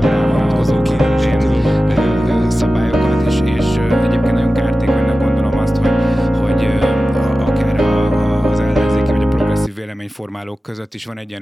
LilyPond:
<<
  \new Staff \with { instrumentName = "Grand piano" } { \time 6/8 \key bes \minor \tempo 4. = 62 <ees aes c'>8 <ees aes c'>8 <ees aes c'>8 <ees aes c'>8 <ees aes c'>8 <ees aes c'>8 | <ges bes ees'>8 <ges bes ees'>8 <ges bes ees'>8 <ges bes ees'>8 <ges bes ees'>8 <ges bes ees'>8 | <bes c' des'>8 <bes c' des'>8 <bes c' des'>8 <bes c' des'>8 <bes c' des'>8 <bes c' des'>8 | <bes c' des'>8 <bes c' des'>8 <bes c' des'>8 <bes c' des'>8 <bes c' des'>8 <bes c' des'>8 |
<aes c' ees'>8 <aes c' ees'>8 <aes c' ees'>8 <aes c' ees'>8 <aes c' ees'>8 <aes c' ees'>8 | }
  \new Staff \with { instrumentName = "Fingered electric bass" } { \clef bass \time 6/8 \key bes \minor bes,,4. c,4 aes,,8 | bes,,4. des,4 aes,,8 | bes,,4. des,4 aes,,8 | bes,,4. des,4 aes,,8 |
bes,,4. c,4 aes,,8 | }
>>